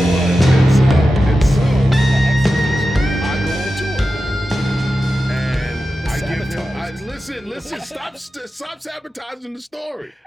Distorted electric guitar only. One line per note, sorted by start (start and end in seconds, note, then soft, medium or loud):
0.00 0.37 F2 loud
0.39 0.89 C2 loud
0.90 1.40 D2 loud
1.41 2.43 C2 loud
2.45 2.95 D2 loud
2.97 3.98 G2 loud
4.00 4.50 G#2 loud
4.52 5.53 C2 loud
5.55 6.05 D#2 loud
6.06 7.08 C2 loud
7.10 7.60 F2 loud
7.62 8.63 F2 loud
8.64 9.15 C2 loud
9.17 9.67 D2 loud